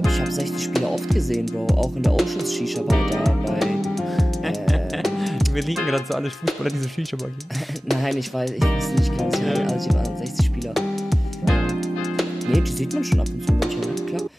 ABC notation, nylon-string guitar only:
X:1
M:4/4
L:1/16
Q:"Swing 16ths" 1/4=84
K:Cm
V:1 name="Nylon-string guitar"
z16 | [B,B]3 [F,F] [G,G] [G,G] [F,F]3 z3 [G,G]2 z2 | z16 | [B,B]3 [F,F] [G,G] [G,G] [F,F]3 z3 [G,G]2 z2 |
z16 |]